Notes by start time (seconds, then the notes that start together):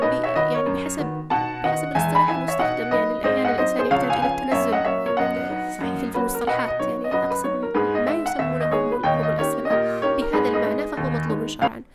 0.02 B2 D#4 B4 D#5
0.23 C#5 E5
0.35 D#3 B3 F#4 B4 D#5
0.55 A#4 C#5
0.66 F#2
0.98 D#3 B3 F#4
1.30 B2 D#4 F#5 A5
1.64 D#3 B3 F#4 D#5 F#5
1.95 E2 G#3 E5 G#5
2.15 G#5 B5
2.28 E3 B3 E4 E5 G#5
2.48 C#5 E5
2.59 B2 D#4 D#5 F#5
2.91 F#3 B3 D#4 B4 D#5
3.24 G#2 C4 C5 D#5
3.45 D#5 F#5
3.58 F#3 C4 D#4 C5 D#5
3.79 G#4 C5
3.90 C#2 F3 C#5 F5
4.10 F5 G#5
4.22 F3 B3 C#4 F5 G#5
4.52 F#2 A#3 C#5 E5
4.72 D#5 F#5
4.85 F#3 A#3 C#4 C#5 E5
5.06 A#4 C#5
5.17 F#2 D#5 F#5
5.49 F#3 B3 D#4
5.80 F#2 A#3
6.14 F#3 A#3 C#4 F#4 B4
6.34 A#4
6.47 B2 B4 D#5 F#5
6.68 D#5
6.79 F#3 B3 D#4 C#5
7.04 D#5
7.11 F#2 F#4 B4 D#5
7.30 B4
7.43 F#3 B3 D#4 C#5
7.63 A#4
7.74 G#2 D#4 G#4 B4
7.95 D#5
8.07 G#3 B3 D#4 E5
8.26 F#5
8.38 D#2 E5
8.60 D#5
8.70 G#3 B3 D#4 G#4 C#5
8.92 B4
9.03 D#2 C#5 D#5 G5
9.23 D#5
9.38 A#3 C#4 D#4 G4 A#4 C#5
9.65 D#5
9.70 A#2 G4 A#4 D#5
10.02 A#3 C#4 D#4 G4 A#4 C#5
10.22 A#4
10.33 G#2 D#4 G#4 B4
10.53 G#4 B4 D#5
10.64 G#3 B3 D#4
10.97 D#2
11.29 G#3 B3 D#4
11.61 C#2 B4 C#5 F5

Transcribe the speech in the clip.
ب يعني بحسب بحسب الاصطلاح المستخدم يعني أحيانا الإنسان يحتاج إلى التنزل إلى ال- صحيح في المصطلحات يعني أقصد ما يسمونه هم هم الأسلمة بهذا المعنى فهو مطلوب شرعا